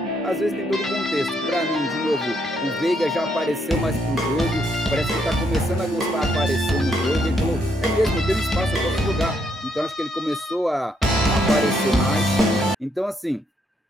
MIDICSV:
0, 0, Header, 1, 7, 480
1, 0, Start_track
1, 0, Tempo, 457317
1, 46, Time_signature, 4, 2, 24, 8
1, 13378, End_track
2, 0, Start_track
2, 0, Title_t, "Lead electric guitar"
2, 0, Program_c, 0, 29
2, 768, Note_on_c, 0, 72, 87
2, 880, Note_on_c, 0, 76, 84
2, 893, Note_off_c, 0, 72, 0
2, 1100, Note_off_c, 0, 76, 0
2, 1113, Note_on_c, 0, 76, 87
2, 1345, Note_off_c, 0, 76, 0
2, 1354, Note_on_c, 0, 74, 83
2, 1586, Note_off_c, 0, 74, 0
2, 1593, Note_on_c, 0, 72, 79
2, 1826, Note_off_c, 0, 72, 0
2, 1842, Note_on_c, 0, 70, 76
2, 2295, Note_off_c, 0, 70, 0
2, 2323, Note_on_c, 0, 67, 70
2, 2558, Note_off_c, 0, 67, 0
2, 2571, Note_on_c, 0, 67, 71
2, 2685, Note_off_c, 0, 67, 0
2, 2692, Note_on_c, 0, 70, 77
2, 3614, Note_off_c, 0, 70, 0
2, 4609, Note_on_c, 0, 74, 86
2, 4744, Note_off_c, 0, 74, 0
2, 4744, Note_on_c, 0, 77, 82
2, 4967, Note_off_c, 0, 77, 0
2, 4979, Note_on_c, 0, 77, 88
2, 5211, Note_off_c, 0, 77, 0
2, 5215, Note_on_c, 0, 76, 77
2, 5440, Note_off_c, 0, 76, 0
2, 5444, Note_on_c, 0, 74, 58
2, 5676, Note_off_c, 0, 74, 0
2, 6527, Note_on_c, 0, 77, 75
2, 6656, Note_on_c, 0, 81, 87
2, 6659, Note_off_c, 0, 77, 0
2, 6869, Note_off_c, 0, 81, 0
2, 6882, Note_on_c, 0, 81, 85
2, 7141, Note_off_c, 0, 81, 0
2, 7146, Note_on_c, 0, 79, 76
2, 7387, Note_on_c, 0, 77, 59
2, 7393, Note_off_c, 0, 79, 0
2, 7609, Note_off_c, 0, 77, 0
2, 8451, Note_on_c, 0, 72, 82
2, 8569, Note_off_c, 0, 72, 0
2, 8577, Note_on_c, 0, 76, 80
2, 8797, Note_off_c, 0, 76, 0
2, 8809, Note_on_c, 0, 76, 92
2, 9041, Note_off_c, 0, 76, 0
2, 9045, Note_on_c, 0, 74, 78
2, 9392, Note_off_c, 0, 74, 0
2, 9396, Note_on_c, 0, 75, 85
2, 11044, Note_off_c, 0, 75, 0
2, 11568, Note_on_c, 0, 76, 84
2, 11573, Note_on_c, 0, 64, 57
2, 12016, Note_off_c, 0, 64, 0
2, 12030, Note_off_c, 0, 76, 0
2, 12041, Note_on_c, 0, 76, 83
2, 12045, Note_on_c, 0, 64, 56
2, 12269, Note_off_c, 0, 64, 0
2, 12292, Note_off_c, 0, 76, 0
2, 12295, Note_on_c, 0, 67, 76
2, 12297, Note_on_c, 0, 79, 92
2, 12737, Note_off_c, 0, 67, 0
2, 12750, Note_off_c, 0, 79, 0
2, 12763, Note_on_c, 0, 79, 109
2, 12767, Note_on_c, 0, 67, 85
2, 13209, Note_off_c, 0, 67, 0
2, 13241, Note_off_c, 0, 79, 0
2, 13244, Note_on_c, 0, 69, 81
2, 13245, Note_on_c, 0, 81, 97
2, 13378, Note_off_c, 0, 69, 0
2, 13378, Note_off_c, 0, 81, 0
2, 13378, End_track
3, 0, Start_track
3, 0, Title_t, "Clean electric guitar"
3, 0, Program_c, 1, 27
3, 38, Note_on_c, 1, 36, 91
3, 45, Note_on_c, 1, 43, 83
3, 56, Note_on_c, 1, 48, 86
3, 59, Note_on_c, 1, 55, 90
3, 71, Note_on_c, 1, 64, 86
3, 265, Note_off_c, 1, 64, 0
3, 278, Note_on_c, 1, 64, 59
3, 295, Note_off_c, 1, 55, 0
3, 298, Note_off_c, 1, 48, 0
3, 299, Note_on_c, 1, 55, 57
3, 310, Note_on_c, 1, 48, 47
3, 507, Note_off_c, 1, 43, 0
3, 517, Note_off_c, 1, 48, 0
3, 519, Note_on_c, 1, 43, 73
3, 524, Note_off_c, 1, 36, 0
3, 529, Note_on_c, 1, 48, 69
3, 536, Note_off_c, 1, 55, 0
3, 537, Note_off_c, 1, 64, 0
3, 541, Note_on_c, 1, 55, 72
3, 549, Note_on_c, 1, 64, 69
3, 744, Note_off_c, 1, 64, 0
3, 757, Note_on_c, 1, 64, 64
3, 772, Note_off_c, 1, 55, 0
3, 776, Note_on_c, 1, 55, 63
3, 778, Note_off_c, 1, 48, 0
3, 790, Note_on_c, 1, 48, 56
3, 1006, Note_off_c, 1, 43, 0
3, 1472, Note_on_c, 1, 36, 80
3, 1478, Note_off_c, 1, 48, 0
3, 1483, Note_off_c, 1, 55, 0
3, 1483, Note_on_c, 1, 43, 76
3, 1491, Note_off_c, 1, 64, 0
3, 1491, Note_on_c, 1, 48, 86
3, 1496, Note_on_c, 1, 55, 82
3, 1504, Note_on_c, 1, 64, 89
3, 1699, Note_off_c, 1, 64, 0
3, 1712, Note_on_c, 1, 64, 62
3, 1718, Note_off_c, 1, 55, 0
3, 1731, Note_on_c, 1, 55, 61
3, 1733, Note_off_c, 1, 48, 0
3, 1746, Note_on_c, 1, 48, 55
3, 1948, Note_off_c, 1, 64, 0
3, 1949, Note_off_c, 1, 36, 0
3, 1953, Note_on_c, 1, 39, 80
3, 1954, Note_off_c, 1, 43, 0
3, 1958, Note_off_c, 1, 55, 0
3, 1958, Note_on_c, 1, 46, 84
3, 1964, Note_off_c, 1, 48, 0
3, 1968, Note_on_c, 1, 51, 83
3, 1976, Note_on_c, 1, 55, 93
3, 1980, Note_on_c, 1, 58, 87
3, 1986, Note_on_c, 1, 63, 98
3, 2186, Note_off_c, 1, 63, 0
3, 2199, Note_on_c, 1, 63, 57
3, 2209, Note_off_c, 1, 58, 0
3, 2213, Note_off_c, 1, 55, 0
3, 2213, Note_on_c, 1, 58, 58
3, 2221, Note_off_c, 1, 51, 0
3, 2225, Note_on_c, 1, 55, 52
3, 2234, Note_on_c, 1, 51, 53
3, 2430, Note_off_c, 1, 51, 0
3, 2440, Note_off_c, 1, 55, 0
3, 2442, Note_on_c, 1, 51, 65
3, 2445, Note_off_c, 1, 39, 0
3, 2447, Note_off_c, 1, 46, 0
3, 2453, Note_on_c, 1, 55, 67
3, 2458, Note_off_c, 1, 63, 0
3, 2459, Note_off_c, 1, 58, 0
3, 2463, Note_on_c, 1, 58, 74
3, 2470, Note_on_c, 1, 63, 67
3, 2661, Note_off_c, 1, 63, 0
3, 2673, Note_on_c, 1, 63, 68
3, 2681, Note_off_c, 1, 58, 0
3, 2682, Note_off_c, 1, 55, 0
3, 2686, Note_on_c, 1, 58, 63
3, 2691, Note_off_c, 1, 51, 0
3, 2694, Note_on_c, 1, 55, 55
3, 2704, Note_on_c, 1, 51, 57
3, 3394, Note_on_c, 1, 39, 80
3, 3400, Note_off_c, 1, 51, 0
3, 3403, Note_off_c, 1, 55, 0
3, 3404, Note_on_c, 1, 46, 81
3, 3412, Note_off_c, 1, 58, 0
3, 3412, Note_on_c, 1, 51, 82
3, 3416, Note_off_c, 1, 63, 0
3, 3416, Note_on_c, 1, 55, 89
3, 3425, Note_on_c, 1, 58, 89
3, 3429, Note_on_c, 1, 63, 93
3, 3626, Note_off_c, 1, 63, 0
3, 3635, Note_off_c, 1, 58, 0
3, 3638, Note_on_c, 1, 63, 68
3, 3642, Note_off_c, 1, 55, 0
3, 3647, Note_on_c, 1, 58, 61
3, 3655, Note_on_c, 1, 55, 54
3, 3656, Note_off_c, 1, 51, 0
3, 3669, Note_on_c, 1, 51, 49
3, 3860, Note_off_c, 1, 46, 0
3, 3868, Note_off_c, 1, 39, 0
3, 3872, Note_on_c, 1, 46, 83
3, 3874, Note_off_c, 1, 58, 0
3, 3874, Note_off_c, 1, 63, 0
3, 3882, Note_off_c, 1, 51, 0
3, 3883, Note_off_c, 1, 55, 0
3, 3883, Note_on_c, 1, 53, 82
3, 3886, Note_on_c, 1, 58, 88
3, 3895, Note_on_c, 1, 62, 81
3, 3899, Note_on_c, 1, 65, 86
3, 3903, Note_on_c, 1, 70, 84
3, 4102, Note_off_c, 1, 70, 0
3, 4115, Note_on_c, 1, 70, 63
3, 4122, Note_off_c, 1, 65, 0
3, 4123, Note_off_c, 1, 62, 0
3, 4126, Note_on_c, 1, 65, 53
3, 4132, Note_off_c, 1, 58, 0
3, 4136, Note_on_c, 1, 62, 60
3, 4145, Note_on_c, 1, 58, 49
3, 4338, Note_off_c, 1, 58, 0
3, 4351, Note_on_c, 1, 58, 65
3, 4357, Note_off_c, 1, 62, 0
3, 4367, Note_off_c, 1, 46, 0
3, 4369, Note_on_c, 1, 62, 65
3, 4371, Note_off_c, 1, 65, 0
3, 4373, Note_off_c, 1, 70, 0
3, 4375, Note_on_c, 1, 65, 73
3, 4386, Note_on_c, 1, 70, 64
3, 4584, Note_off_c, 1, 70, 0
3, 4597, Note_on_c, 1, 70, 60
3, 4607, Note_off_c, 1, 62, 0
3, 4608, Note_off_c, 1, 65, 0
3, 4612, Note_on_c, 1, 65, 58
3, 4619, Note_off_c, 1, 58, 0
3, 4619, Note_on_c, 1, 62, 58
3, 4632, Note_on_c, 1, 58, 48
3, 5322, Note_on_c, 1, 46, 82
3, 5323, Note_off_c, 1, 53, 0
3, 5323, Note_off_c, 1, 58, 0
3, 5327, Note_on_c, 1, 53, 85
3, 5328, Note_off_c, 1, 62, 0
3, 5336, Note_off_c, 1, 65, 0
3, 5336, Note_on_c, 1, 58, 88
3, 5341, Note_on_c, 1, 62, 84
3, 5343, Note_off_c, 1, 70, 0
3, 5349, Note_on_c, 1, 65, 94
3, 5355, Note_on_c, 1, 70, 96
3, 5550, Note_off_c, 1, 70, 0
3, 5562, Note_on_c, 1, 70, 62
3, 5563, Note_off_c, 1, 65, 0
3, 5576, Note_off_c, 1, 62, 0
3, 5576, Note_on_c, 1, 65, 59
3, 5584, Note_off_c, 1, 58, 0
3, 5588, Note_on_c, 1, 62, 59
3, 5597, Note_on_c, 1, 58, 50
3, 5792, Note_off_c, 1, 46, 0
3, 5796, Note_off_c, 1, 53, 0
3, 5797, Note_on_c, 1, 41, 89
3, 5798, Note_off_c, 1, 70, 0
3, 5804, Note_on_c, 1, 48, 84
3, 5805, Note_off_c, 1, 58, 0
3, 5805, Note_off_c, 1, 65, 0
3, 5809, Note_on_c, 1, 53, 86
3, 5811, Note_off_c, 1, 62, 0
3, 5821, Note_on_c, 1, 57, 82
3, 5826, Note_on_c, 1, 60, 92
3, 5829, Note_on_c, 1, 65, 88
3, 6025, Note_off_c, 1, 65, 0
3, 6037, Note_on_c, 1, 65, 58
3, 6042, Note_off_c, 1, 57, 0
3, 6043, Note_off_c, 1, 60, 0
3, 6047, Note_on_c, 1, 60, 60
3, 6052, Note_off_c, 1, 53, 0
3, 6055, Note_on_c, 1, 57, 59
3, 6064, Note_on_c, 1, 53, 50
3, 6264, Note_off_c, 1, 53, 0
3, 6277, Note_on_c, 1, 53, 65
3, 6278, Note_off_c, 1, 57, 0
3, 6290, Note_off_c, 1, 41, 0
3, 6291, Note_on_c, 1, 57, 67
3, 6294, Note_off_c, 1, 48, 0
3, 6294, Note_off_c, 1, 60, 0
3, 6297, Note_off_c, 1, 65, 0
3, 6299, Note_on_c, 1, 60, 67
3, 6309, Note_on_c, 1, 65, 70
3, 6503, Note_off_c, 1, 65, 0
3, 6516, Note_on_c, 1, 65, 69
3, 6526, Note_off_c, 1, 60, 0
3, 6530, Note_on_c, 1, 60, 60
3, 6531, Note_off_c, 1, 57, 0
3, 6536, Note_off_c, 1, 53, 0
3, 6543, Note_on_c, 1, 57, 56
3, 6549, Note_on_c, 1, 53, 54
3, 7242, Note_on_c, 1, 41, 80
3, 7245, Note_off_c, 1, 53, 0
3, 7250, Note_off_c, 1, 57, 0
3, 7251, Note_on_c, 1, 48, 83
3, 7254, Note_off_c, 1, 60, 0
3, 7258, Note_on_c, 1, 53, 82
3, 7261, Note_off_c, 1, 65, 0
3, 7262, Note_on_c, 1, 57, 92
3, 7267, Note_on_c, 1, 60, 81
3, 7273, Note_on_c, 1, 65, 93
3, 7474, Note_off_c, 1, 65, 0
3, 7487, Note_on_c, 1, 65, 61
3, 7492, Note_off_c, 1, 60, 0
3, 7503, Note_off_c, 1, 57, 0
3, 7505, Note_on_c, 1, 60, 55
3, 7507, Note_off_c, 1, 53, 0
3, 7516, Note_on_c, 1, 57, 54
3, 7520, Note_on_c, 1, 53, 53
3, 7719, Note_off_c, 1, 41, 0
3, 7721, Note_off_c, 1, 65, 0
3, 7724, Note_off_c, 1, 48, 0
3, 7727, Note_on_c, 1, 36, 79
3, 7731, Note_off_c, 1, 60, 0
3, 7736, Note_off_c, 1, 57, 0
3, 7738, Note_off_c, 1, 53, 0
3, 7738, Note_on_c, 1, 43, 87
3, 7743, Note_on_c, 1, 48, 87
3, 7752, Note_on_c, 1, 55, 95
3, 7758, Note_on_c, 1, 64, 96
3, 7953, Note_off_c, 1, 64, 0
3, 7965, Note_on_c, 1, 64, 62
3, 7973, Note_off_c, 1, 55, 0
3, 7984, Note_off_c, 1, 48, 0
3, 7986, Note_on_c, 1, 55, 57
3, 7997, Note_on_c, 1, 48, 49
3, 8194, Note_off_c, 1, 43, 0
3, 8206, Note_on_c, 1, 43, 66
3, 8207, Note_off_c, 1, 48, 0
3, 8216, Note_off_c, 1, 36, 0
3, 8218, Note_off_c, 1, 55, 0
3, 8220, Note_on_c, 1, 48, 67
3, 8226, Note_off_c, 1, 64, 0
3, 8230, Note_on_c, 1, 55, 72
3, 8239, Note_on_c, 1, 64, 74
3, 8434, Note_off_c, 1, 64, 0
3, 8446, Note_on_c, 1, 64, 64
3, 8450, Note_off_c, 1, 55, 0
3, 8462, Note_on_c, 1, 55, 59
3, 8468, Note_off_c, 1, 48, 0
3, 8481, Note_on_c, 1, 48, 53
3, 8696, Note_off_c, 1, 43, 0
3, 9174, Note_on_c, 1, 36, 79
3, 9177, Note_off_c, 1, 48, 0
3, 9182, Note_on_c, 1, 43, 76
3, 9186, Note_off_c, 1, 55, 0
3, 9190, Note_on_c, 1, 48, 94
3, 9195, Note_off_c, 1, 64, 0
3, 9198, Note_on_c, 1, 55, 88
3, 9207, Note_on_c, 1, 64, 92
3, 9407, Note_off_c, 1, 64, 0
3, 9420, Note_on_c, 1, 64, 67
3, 9429, Note_off_c, 1, 55, 0
3, 9439, Note_off_c, 1, 48, 0
3, 9441, Note_on_c, 1, 55, 59
3, 9452, Note_on_c, 1, 48, 49
3, 9645, Note_off_c, 1, 36, 0
3, 9648, Note_off_c, 1, 64, 0
3, 9649, Note_off_c, 1, 43, 0
3, 9658, Note_off_c, 1, 55, 0
3, 9664, Note_off_c, 1, 48, 0
3, 13378, End_track
4, 0, Start_track
4, 0, Title_t, "Distorted electric guitar"
4, 0, Program_c, 2, 30
4, 11568, Note_on_c, 2, 36, 89
4, 11577, Note_on_c, 2, 43, 89
4, 11581, Note_on_c, 2, 48, 93
4, 11587, Note_on_c, 2, 55, 100
4, 11594, Note_on_c, 2, 64, 100
4, 13224, Note_off_c, 2, 36, 0
4, 13228, Note_off_c, 2, 43, 0
4, 13229, Note_off_c, 2, 64, 0
4, 13231, Note_off_c, 2, 48, 0
4, 13233, Note_off_c, 2, 55, 0
4, 13242, Note_on_c, 2, 64, 95
4, 13248, Note_on_c, 2, 55, 91
4, 13251, Note_on_c, 2, 48, 81
4, 13255, Note_on_c, 2, 43, 81
4, 13265, Note_on_c, 2, 36, 81
4, 13378, Note_off_c, 2, 36, 0
4, 13378, Note_off_c, 2, 43, 0
4, 13378, Note_off_c, 2, 48, 0
4, 13378, Note_off_c, 2, 55, 0
4, 13378, Note_off_c, 2, 64, 0
4, 13378, End_track
5, 0, Start_track
5, 0, Title_t, "Overdriven electric guitar"
5, 0, Program_c, 3, 29
5, 12284, Note_on_c, 3, 48, 86
5, 12295, Note_on_c, 3, 43, 82
5, 12306, Note_on_c, 3, 36, 70
5, 13378, Note_off_c, 3, 36, 0
5, 13378, Note_off_c, 3, 43, 0
5, 13378, Note_off_c, 3, 48, 0
5, 13378, End_track
6, 0, Start_track
6, 0, Title_t, "Picked electric bass"
6, 0, Program_c, 4, 34
6, 3891, Note_on_c, 4, 34, 77
6, 4107, Note_off_c, 4, 34, 0
6, 4138, Note_on_c, 4, 34, 70
6, 4564, Note_off_c, 4, 34, 0
6, 4612, Note_on_c, 4, 34, 77
6, 5040, Note_off_c, 4, 34, 0
6, 5100, Note_on_c, 4, 34, 83
6, 5525, Note_off_c, 4, 34, 0
6, 5578, Note_on_c, 4, 36, 90
6, 5792, Note_off_c, 4, 36, 0
6, 5818, Note_on_c, 4, 29, 84
6, 6032, Note_off_c, 4, 29, 0
6, 6538, Note_on_c, 4, 29, 86
6, 6965, Note_off_c, 4, 29, 0
6, 7025, Note_on_c, 4, 29, 89
6, 7449, Note_off_c, 4, 29, 0
6, 7503, Note_on_c, 4, 26, 82
6, 7716, Note_off_c, 4, 26, 0
6, 7747, Note_on_c, 4, 24, 79
6, 7958, Note_off_c, 4, 24, 0
6, 7981, Note_on_c, 4, 24, 75
6, 8407, Note_off_c, 4, 24, 0
6, 8463, Note_on_c, 4, 24, 69
6, 8888, Note_off_c, 4, 24, 0
6, 8941, Note_on_c, 4, 24, 84
6, 9367, Note_off_c, 4, 24, 0
6, 9429, Note_on_c, 4, 24, 83
6, 9639, Note_off_c, 4, 24, 0
6, 11575, Note_on_c, 4, 24, 95
6, 11787, Note_off_c, 4, 24, 0
6, 11812, Note_on_c, 4, 36, 84
6, 11919, Note_off_c, 4, 36, 0
6, 11930, Note_on_c, 4, 36, 100
6, 12142, Note_off_c, 4, 36, 0
6, 12523, Note_on_c, 4, 31, 96
6, 13366, Note_off_c, 4, 31, 0
6, 13378, End_track
7, 0, Start_track
7, 0, Title_t, "Drums"
7, 3892, Note_on_c, 9, 46, 50
7, 3893, Note_on_c, 9, 36, 87
7, 3997, Note_off_c, 9, 46, 0
7, 3998, Note_off_c, 9, 36, 0
7, 4139, Note_on_c, 9, 46, 44
7, 4244, Note_off_c, 9, 46, 0
7, 4378, Note_on_c, 9, 46, 56
7, 4382, Note_on_c, 9, 37, 94
7, 4483, Note_off_c, 9, 46, 0
7, 4487, Note_off_c, 9, 37, 0
7, 4617, Note_on_c, 9, 36, 71
7, 4620, Note_on_c, 9, 46, 47
7, 4722, Note_off_c, 9, 36, 0
7, 4725, Note_off_c, 9, 46, 0
7, 4863, Note_on_c, 9, 46, 59
7, 4968, Note_off_c, 9, 46, 0
7, 5100, Note_on_c, 9, 36, 69
7, 5106, Note_on_c, 9, 46, 44
7, 5205, Note_off_c, 9, 36, 0
7, 5211, Note_off_c, 9, 46, 0
7, 5344, Note_on_c, 9, 46, 66
7, 5348, Note_on_c, 9, 37, 100
7, 5449, Note_off_c, 9, 46, 0
7, 5453, Note_off_c, 9, 37, 0
7, 5582, Note_on_c, 9, 36, 74
7, 5583, Note_on_c, 9, 46, 47
7, 5687, Note_off_c, 9, 36, 0
7, 5687, Note_off_c, 9, 46, 0
7, 5822, Note_on_c, 9, 36, 91
7, 5825, Note_on_c, 9, 46, 56
7, 5927, Note_off_c, 9, 36, 0
7, 5930, Note_off_c, 9, 46, 0
7, 6065, Note_on_c, 9, 46, 46
7, 6170, Note_off_c, 9, 46, 0
7, 6301, Note_on_c, 9, 46, 59
7, 6305, Note_on_c, 9, 37, 94
7, 6406, Note_off_c, 9, 46, 0
7, 6410, Note_off_c, 9, 37, 0
7, 6541, Note_on_c, 9, 36, 79
7, 6542, Note_on_c, 9, 46, 43
7, 6646, Note_off_c, 9, 36, 0
7, 6646, Note_off_c, 9, 46, 0
7, 6783, Note_on_c, 9, 46, 66
7, 6888, Note_off_c, 9, 46, 0
7, 7023, Note_on_c, 9, 36, 73
7, 7023, Note_on_c, 9, 46, 45
7, 7128, Note_off_c, 9, 36, 0
7, 7128, Note_off_c, 9, 46, 0
7, 7266, Note_on_c, 9, 46, 59
7, 7270, Note_on_c, 9, 37, 101
7, 7371, Note_off_c, 9, 46, 0
7, 7375, Note_off_c, 9, 37, 0
7, 7503, Note_on_c, 9, 46, 42
7, 7504, Note_on_c, 9, 36, 76
7, 7608, Note_off_c, 9, 46, 0
7, 7609, Note_off_c, 9, 36, 0
7, 7744, Note_on_c, 9, 46, 52
7, 7745, Note_on_c, 9, 36, 84
7, 7849, Note_off_c, 9, 46, 0
7, 7850, Note_off_c, 9, 36, 0
7, 7985, Note_on_c, 9, 46, 43
7, 8090, Note_off_c, 9, 46, 0
7, 8222, Note_on_c, 9, 46, 57
7, 8227, Note_on_c, 9, 37, 92
7, 8327, Note_off_c, 9, 46, 0
7, 8332, Note_off_c, 9, 37, 0
7, 8465, Note_on_c, 9, 36, 75
7, 8465, Note_on_c, 9, 46, 42
7, 8569, Note_off_c, 9, 46, 0
7, 8570, Note_off_c, 9, 36, 0
7, 8708, Note_on_c, 9, 46, 62
7, 8813, Note_off_c, 9, 46, 0
7, 8944, Note_on_c, 9, 46, 43
7, 8946, Note_on_c, 9, 36, 73
7, 9049, Note_off_c, 9, 46, 0
7, 9051, Note_off_c, 9, 36, 0
7, 9186, Note_on_c, 9, 46, 62
7, 9190, Note_on_c, 9, 37, 104
7, 9291, Note_off_c, 9, 46, 0
7, 9295, Note_off_c, 9, 37, 0
7, 9426, Note_on_c, 9, 36, 79
7, 9429, Note_on_c, 9, 46, 45
7, 9531, Note_off_c, 9, 36, 0
7, 9534, Note_off_c, 9, 46, 0
7, 9665, Note_on_c, 9, 49, 72
7, 9666, Note_on_c, 9, 36, 86
7, 9770, Note_off_c, 9, 49, 0
7, 9771, Note_off_c, 9, 36, 0
7, 11575, Note_on_c, 9, 36, 99
7, 11575, Note_on_c, 9, 49, 116
7, 11680, Note_off_c, 9, 36, 0
7, 11680, Note_off_c, 9, 49, 0
7, 11813, Note_on_c, 9, 36, 88
7, 11815, Note_on_c, 9, 46, 59
7, 11918, Note_off_c, 9, 36, 0
7, 11920, Note_off_c, 9, 46, 0
7, 11931, Note_on_c, 9, 36, 91
7, 12036, Note_off_c, 9, 36, 0
7, 12051, Note_on_c, 9, 46, 79
7, 12055, Note_on_c, 9, 38, 117
7, 12156, Note_off_c, 9, 46, 0
7, 12160, Note_off_c, 9, 38, 0
7, 12287, Note_on_c, 9, 46, 61
7, 12392, Note_off_c, 9, 46, 0
7, 12526, Note_on_c, 9, 36, 127
7, 12528, Note_on_c, 9, 46, 92
7, 12631, Note_off_c, 9, 36, 0
7, 12633, Note_off_c, 9, 46, 0
7, 12764, Note_on_c, 9, 46, 67
7, 12869, Note_off_c, 9, 46, 0
7, 13002, Note_on_c, 9, 46, 94
7, 13006, Note_on_c, 9, 38, 115
7, 13107, Note_off_c, 9, 46, 0
7, 13111, Note_off_c, 9, 38, 0
7, 13239, Note_on_c, 9, 46, 72
7, 13344, Note_off_c, 9, 46, 0
7, 13378, End_track
0, 0, End_of_file